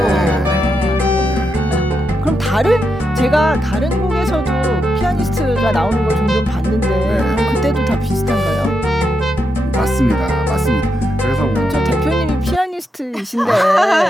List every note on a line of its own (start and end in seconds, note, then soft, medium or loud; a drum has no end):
0.00 0.23 D#5 loud
0.00 0.23 D#6 medium
0.08 0.59 D2 loud
0.08 0.38 F#3 loud
0.08 0.38 F#4 loud
0.08 0.39 F#5 loud
0.08 cowbell medium
0.08 high conga soft
0.08 maracas medium
0.26 0.36 F#4 medium
0.26 0.35 F#5 loud
0.26 cowbell loud
0.26 high conga soft
0.26 low conga medium
0.26 low agogo loud
0.26 claves medium
0.26 maracas medium
0.44 0.75 F#3 loud
0.44 0.75 F#4 loud
0.44 0.95 D5 loud
0.44 0.75 F#5 loud
0.44 0.96 D6 medium
0.44 maracas soft
0.63 1.48 C2 loud
0.63 cowbell medium
0.63 high conga medium
0.63 low agogo medium
0.63 maracas soft
0.81 0.96 G3 medium
0.81 0.97 G4 loud
0.81 0.97 G5 medium
0.81 cowbell medium
0.81 high conga medium
0.81 low agogo medium
0.81 maracas medium
0.98 1.14 G3 medium
0.98 1.15 G4 loud
0.98 1.51 G4 loud
0.98 1.50 G5 loud
0.98 1.15 G5 medium
0.98 cowbell loud
0.98 high conga soft
0.98 low agogo loud
0.98 claves medium
0.98 maracas loud
1.17 1.47 C4 medium
1.17 1.48 C5 medium
1.17 1.48 D5 medium
1.17 high conga soft
1.17 maracas soft
1.36 cowbell medium
1.36 high conga loud
1.36 low agogo medium
1.36 maracas soft
1.54 2.05 D2 loud
1.54 1.69 A3 medium
1.54 2.09 F#4 medium
1.54 1.69 A4 medium
1.54 1.69 C5 medium
1.54 2.09 F#5 loud
1.54 high conga medium
1.54 low agogo loud
1.54 claves medium
1.54 maracas medium
1.72 1.87 F#3 medium
1.72 1.87 F#4 medium
1.72 1.87 F#5 medium
1.72 cowbell loud
1.72 low conga medium
1.72 maracas loud
1.90 2.20 A3 medium
1.90 2.20 A4 medium
1.90 2.20 C5 medium
1.90 high timbale loud
1.90 low agogo medium
1.90 maracas soft
2.09 2.94 G1 medium
2.09 cowbell medium
2.09 low conga medium
2.09 low timbale medium
2.09 low agogo loud
2.09 claves medium
2.09 maracas soft
2.27 2.42 A#3 medium
2.27 2.42 A#4 medium
2.27 2.42 D5 medium
2.27 low conga medium
2.27 low timbale loud
2.27 maracas medium
2.45 cowbell loud
2.45 high conga soft
2.45 low agogo loud
2.45 claves medium
2.45 maracas medium
2.63 2.78 A#3 medium
2.63 2.84 A4 medium
2.63 2.78 A#4 medium
2.63 2.78 D5 medium
2.63 high conga soft
2.63 low agogo medium
2.63 maracas soft
2.81 2.96 A#3 medium
2.81 3.02 G4 medium
2.81 2.96 A#4 medium
2.81 2.96 D5 medium
2.81 cowbell medium
2.81 high conga loud
2.81 maracas soft
2.99 3.51 D2 medium
2.99 3.29 F#3 loud
2.99 3.29 F#4 medium
2.99 3.38 F#4 medium
2.99 3.30 F#5 medium
2.99 cowbell medium
2.99 high conga soft
2.99 maracas medium
3.18 cowbell loud
3.18 high conga soft
3.18 low conga medium
3.18 low agogo loud
3.18 claves medium
3.18 maracas medium
3.36 3.66 A3 medium
3.36 3.66 A4 medium
3.36 3.55 A4 medium
3.36 3.66 C5 medium
3.36 maracas soft
3.54 4.40 C2 medium
3.54 cowbell medium
3.54 high conga medium
3.54 low agogo medium
3.54 maracas soft
3.73 3.88 C4 medium
3.73 3.88 C5 medium
3.73 3.88 D5 medium
3.73 cowbell medium
3.73 high conga medium
3.73 low agogo medium
3.73 maracas medium
3.91 4.21 G3 medium
3.91 4.21 G4 medium
3.91 4.21 G5 medium
3.91 cowbell loud
3.91 low agogo loud
3.91 claves medium
3.91 maracas medium
4.09 4.30 A4 medium
4.09 high conga soft
4.09 maracas soft
4.27 4.42 C4 medium
4.27 4.46 G4 medium
4.27 4.43 C5 medium
4.27 4.43 D5 medium
4.27 cowbell medium
4.27 high conga loud
4.27 low agogo medium
4.27 maracas soft
4.45 4.96 D2 loud
4.45 4.60 A3 medium
4.45 4.80 F#4 medium
4.45 4.61 A4 medium
4.45 4.61 C5 medium
4.45 high conga soft
4.45 low agogo loud
4.45 claves medium
4.45 maracas medium
4.63 4.79 F#3 medium
4.63 4.79 F#4 medium
4.63 4.79 F#5 medium
4.63 cowbell loud
4.63 high conga soft
4.63 maracas medium
4.82 5.12 A3 medium
4.82 4.99 A4 medium
4.82 5.12 A4 medium
4.82 5.13 C5 medium
4.82 high conga soft
4.82 low agogo medium
4.82 maracas soft
5.00 5.86 G1 medium
5.00 cowbell medium
5.00 high conga medium
5.00 low agogo loud
5.00 claves medium
5.00 maracas soft
5.19 5.48 G3 medium
5.19 5.49 G4 medium
5.19 5.49 G5 medium
5.19 high conga medium
5.19 maracas medium
5.37 cowbell loud
5.37 high conga soft
5.37 low agogo loud
5.37 claves medium
5.37 maracas medium
5.55 5.70 A#3 medium
5.55 5.71 A#4 medium
5.55 5.75 C5 loud
5.55 5.71 D5 medium
5.55 high conga soft
5.55 low agogo medium
5.55 maracas soft
5.73 5.88 A#3 medium
5.73 5.94 A#4 medium
5.73 5.89 A#4 medium
5.73 5.89 D5 medium
5.73 cowbell medium
5.73 high conga medium
5.73 maracas soft
5.91 6.42 D2 loud
5.91 6.21 F#3 loud
5.91 6.22 F#4 loud
5.91 6.27 A4 medium
5.91 6.22 F#5 medium
5.91 cowbell medium
5.91 high conga soft
5.91 maracas medium
6.10 cowbell loud
6.10 high conga soft
6.10 low conga medium
6.10 low agogo loud
6.10 claves medium
6.10 maracas medium
6.28 6.58 A3 medium
6.28 6.58 A4 medium
6.28 6.39 C5 loud
6.28 6.58 C5 medium
6.28 high conga soft
6.28 low conga medium
6.28 maracas soft
6.46 7.31 C2 medium
6.46 cowbell medium
6.46 high conga medium
6.46 low agogo medium
6.46 maracas soft
6.64 6.80 C4 medium
6.64 6.80 C5 medium
6.64 6.80 D5 medium
6.64 cowbell medium
6.64 high conga medium
6.64 low agogo medium
6.64 maracas medium
6.82 7.13 G3 medium
6.82 7.13 G4 medium
6.82 7.21 C5 medium
6.82 7.13 G5 medium
6.82 cowbell loud
6.82 low agogo loud
6.82 claves medium
6.82 maracas medium
7.01 high conga soft
7.01 maracas soft
7.19 7.34 C4 medium
7.19 7.36 A4 medium
7.19 7.34 C5 medium
7.19 7.34 D5 medium
7.19 cowbell medium
7.19 high conga loud
7.19 low agogo medium
7.19 maracas soft
7.37 7.88 D2 medium
7.37 7.52 A3 medium
7.37 7.52 A4 medium
7.37 7.57 A#4 loud
7.37 7.52 C5 medium
7.37 high conga soft
7.37 low agogo loud
7.37 claves medium
7.37 maracas medium
7.55 7.70 F#3 medium
7.55 7.70 F#4 medium
7.55 7.74 A4 medium
7.55 7.70 F#5 medium
7.55 cowbell loud
7.55 high conga soft
7.55 maracas loud
7.74 8.04 A3 medium
7.74 8.04 A4 medium
7.74 7.91 C5 medium
7.74 8.04 C5 medium
7.74 high conga soft
7.74 low agogo medium
7.74 maracas soft
7.91 8.77 G1 medium
7.91 cowbell medium
7.91 high conga medium
7.91 low timbale medium
7.91 low agogo loud
7.91 claves medium
7.91 maracas soft
8.10 8.40 G3 medium
8.10 8.40 G4 medium
8.10 8.40 G5 medium
8.10 high conga medium
8.10 maracas medium
8.28 8.67 D5 loud
8.28 cowbell loud
8.28 low agogo loud
8.28 claves medium
8.28 maracas medium
8.46 8.61 A#3 medium
8.46 8.61 A#4 medium
8.46 8.62 D5 medium
8.46 high conga soft
8.46 low agogo medium
8.46 maracas soft
8.64 8.80 A#3 medium
8.64 8.85 A4 medium
8.64 8.80 A#4 medium
8.64 8.80 D5 medium
8.64 cowbell medium
8.64 high conga loud
8.64 maracas soft
8.82 9.33 D2 medium
8.82 9.13 F#3 medium
8.82 9.13 F#4 loud
8.82 9.05 A#4 loud
8.82 9.13 F#5 medium
8.82 cowbell medium
8.82 high conga soft
8.82 maracas medium
9.01 9.20 A4 medium
9.01 cowbell loud
9.01 high conga soft
9.01 low conga medium
9.01 low agogo medium
9.01 claves medium
9.01 maracas medium
9.19 9.49 A3 medium
9.19 9.49 A4 medium
9.19 9.50 C5 medium
9.19 9.31 C5 loud
9.19 high conga soft
9.19 maracas soft
9.37 10.23 C2 medium
9.37 cowbell medium
9.37 high conga medium
9.37 low agogo medium
9.37 maracas soft
9.55 9.71 C4 medium
9.55 9.71 C5 medium
9.55 9.71 D5 medium
9.55 cowbell medium
9.55 high conga medium
9.55 low agogo medium
9.55 maracas medium
9.74 10.04 G3 medium
9.74 10.04 G4 medium
9.74 10.13 C5 medium
9.74 10.04 G5 medium
9.74 cowbell loud
9.74 low agogo loud
9.74 claves medium
9.74 maracas medium
9.92 high conga soft
9.92 maracas soft
10.10 10.25 C4 medium
10.10 10.29 A#4 medium
10.10 10.25 C5 medium
10.10 10.26 D5 medium
10.10 cowbell medium
10.10 high conga loud
10.10 low agogo medium
10.10 maracas soft
10.28 10.79 D2 loud
10.28 10.43 A3 medium
10.28 10.43 A4 medium
10.28 10.49 A#4 medium
10.28 10.44 C5 medium
10.28 high conga soft
10.28 low agogo loud
10.28 claves medium
10.28 maracas medium
10.46 10.61 F#3 medium
10.46 10.62 F#4 medium
10.46 10.65 A4 medium
10.46 10.62 F#5 medium
10.46 cowbell loud
10.46 high conga soft
10.46 maracas medium
10.64 10.95 A3 medium
10.64 10.95 A4 medium
10.64 10.95 C5 medium
10.64 10.82 C5 loud
10.64 high conga soft
10.64 low agogo medium
10.64 maracas soft
10.82 11.68 G1 medium
10.82 cowbell medium
10.82 high conga medium
10.82 low agogo loud
10.82 claves medium
10.82 maracas soft
11.01 11.31 G3 medium
11.01 11.31 G4 medium
11.01 11.31 G5 medium
11.01 high conga medium
11.01 maracas medium
11.19 11.58 C5 medium
11.19 cowbell loud
11.19 low agogo loud
11.19 claves medium
11.19 maracas medium
11.37 11.53 A#3 medium
11.37 11.53 A#4 medium
11.37 11.53 D5 medium
11.37 high conga soft
11.37 low agogo medium
11.37 maracas soft
11.55 11.71 A#3 medium
11.55 11.73 A#4 medium
11.55 11.71 A#4 medium
11.55 11.71 D5 medium
11.55 cowbell medium
11.55 high conga medium
11.55 maracas soft
11.73 12.25 D2 loud
11.73 12.04 F#3 loud
11.73 12.04 F#4 loud
11.73 11.94 A#4 loud
11.73 12.04 F#5 loud
11.73 cowbell medium
11.73 high conga soft
11.73 maracas medium
11.92 12.10 A4 medium
11.92 cowbell loud
11.92 high conga soft
11.92 low conga medium
11.92 low agogo loud
11.92 claves medium
11.92 maracas medium
12.10 12.40 A3 medium
12.10 12.41 A4 medium
12.10 12.22 C5 loud
12.10 12.41 C5 medium
12.10 high conga soft
12.10 maracas soft
12.28 12.57 C2 medium
12.28 cowbell medium
12.28 high conga medium
12.28 low agogo medium
12.28 maracas soft
12.47 12.57 C4 medium
12.47 12.57 C5 medium
12.47 12.57 D5 medium
12.47 cowbell medium
12.47 high conga medium
12.47 low agogo medium
12.47 maracas medium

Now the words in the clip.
아, 네. 네. 네. 그럼 다른 제가 다른 곡에서도 피아니스트가 나오는 걸 종종 봤는데 네. 그럼 그때도 다 비슷한가요? 맞습니다, 맞습니다. 그래서 뭐저 대표님이 피아니스트이신데.